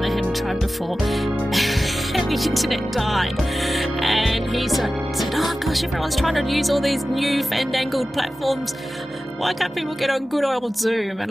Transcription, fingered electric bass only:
0.00 0.61 A#1 medium
0.61 0.97 G1 medium
1.00 1.73 G#1 medium
1.77 2.13 F1 medium
2.16 2.93 G#1 medium
2.98 3.36 C2 medium
3.39 4.22 C#2 medium
4.25 4.67 G#1 medium
4.72 5.63 C#2 medium
5.67 6.14 C2 medium
6.18 10.53 C#2 medium

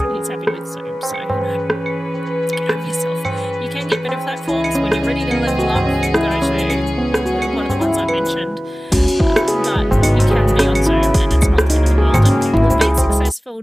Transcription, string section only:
0.04 8.33 E3 medium
0.04 4.44 C#4 medium
0.04 4.44 B4 medium
4.47 8.33 C#2 medium
4.47 8.32 G#4 medium
4.47 6.68 D#5 medium
6.70 8.35 C#4 medium
8.91 13.32 C#3 medium
8.91 11.12 B3 medium
11.15 13.33 A#3 medium

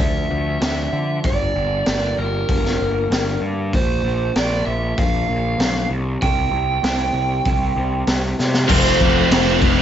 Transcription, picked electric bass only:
0.00 0.25 D2 medium
0.31 0.56 D2 medium
0.61 0.87 D2 medium
0.92 1.19 D3 medium
1.24 1.50 G1 medium
1.55 1.81 G1 medium
1.87 2.12 G1 medium
2.17 2.43 G1 medium
2.49 2.75 G1 medium
2.80 3.06 G1 medium
3.10 3.36 G1 medium
3.41 3.75 G2 medium
3.73 3.99 A#1 medium
4.03 4.29 A#1 medium
4.36 4.61 A#1 medium
4.66 4.92 A#1 medium
4.98 5.24 A#1 medium
5.28 5.54 A#1 medium
5.58 5.85 B1 medium
5.89 6.16 C2 medium
6.22 6.48 C2 medium
6.51 6.77 C2 medium
6.83 7.09 C2 medium
7.13 7.39 C2 medium
7.45 7.71 C2 medium
7.76 8.02 C2 medium
8.07 8.33 C2 medium
8.39 8.65 C3 medium
8.69 8.92 F1 loud
9.01 9.23 F1 medium
9.31 9.75 F1 loud

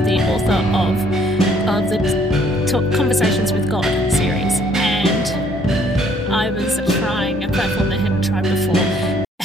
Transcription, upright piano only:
0.00 0.43 A2 medium
0.00 0.16 D4 medium
0.00 0.49 F#4 medium
0.16 0.46 D4 medium
0.46 1.37 G3 medium
0.78 1.68 D4 soft
1.09 1.99 F#4 medium
1.39 2.57 G3 medium
1.69 2.59 D4 medium
2.00 2.89 F#4 medium
2.30 4.08 D3 medium
2.61 3.50 D4 soft
2.91 3.81 F#4 medium
3.21 4.09 G3 medium
3.51 4.10 D4 medium
3.83 4.12 F#4 medium
4.12 5.91 D3 medium
4.43 5.61 G3 soft
4.73 5.91 C4 medium
5.03 6.22 G4 medium
5.34 6.53 D4 medium
5.64 6.26 G3 soft
6.27 7.46 G3 medium
6.57 7.76 C4 medium
6.87 7.76 G4 medium
7.19 7.78 D4 medium
7.50 7.77 G3 medium
7.79 8.72 G3 medium
8.11 9.01 D4 soft
8.41 9.25 F#4 soft
8.74 9.25 G3 medium
9.03 9.25 D4 medium

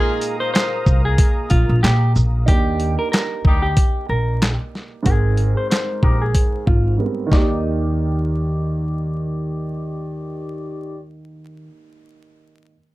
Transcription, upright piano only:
0.00 2.10 A#2 medium
0.00 2.11 G#3 medium
0.00 2.12 D#4 medium
0.00 2.16 A#4 medium
2.46 5.02 A#3 medium
2.46 5.03 D4 medium
2.46 5.01 D#4 medium
2.51 5.03 G4 medium
5.03 6.94 G#2 medium
5.03 6.95 G#3 medium
5.03 6.96 C4 medium
5.08 6.96 A#4 medium
6.98 7.31 G#2 soft
6.98 7.31 G3 soft
6.98 7.07 B3 soft
6.98 7.32 A#4 medium
7.06 7.35 C4 soft
7.27 11.65 D#3 medium
7.27 11.67 A#3 medium
7.33 11.71 G4 medium
7.33 11.69 D5 medium

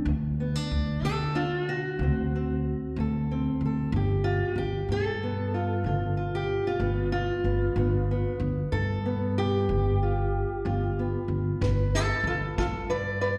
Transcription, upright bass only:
0.05 0.55 D2 loud
0.71 0.96 D2 medium
1.02 2.01 D3 medium
1.99 2.73 D2 medium
2.96 3.45 D2 medium
3.61 3.85 D2 medium
3.92 4.41 G1 loud
4.56 4.81 G1 medium
4.89 5.86 G2 medium
5.84 6.58 G1 medium
6.80 7.29 G1 medium
7.44 7.69 G1 medium
7.76 8.25 G1 loud
8.40 8.65 G1 loud
8.72 9.71 G2 medium
9.69 10.43 G1 medium
10.65 11.15 G1 medium
11.28 11.54 G1 medium
11.61 12.11 G1 loud
12.24 12.49 G1 medium
12.58 13.39 G2 medium

